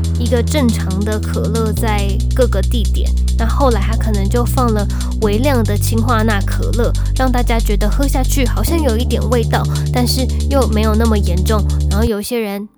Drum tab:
HH |xxxxxxxxxxxxxxxx|xxxxxxxxxxxxxxxx|xxxxxxxxxxxxxxxx|xxxxxxxxxxxxxxxx|

HH |xxxxxxxxxxxxxxxx|xxxxxxxxxxxxxxxx|xxxxxxxxxxxxxxxx|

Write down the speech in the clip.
一个正常的可乐在各个地点，那后来他可能就放了微量的氢化钠可乐，让大家觉得喝下去好像有一点味道，但是又没有那么严重。然后有些人。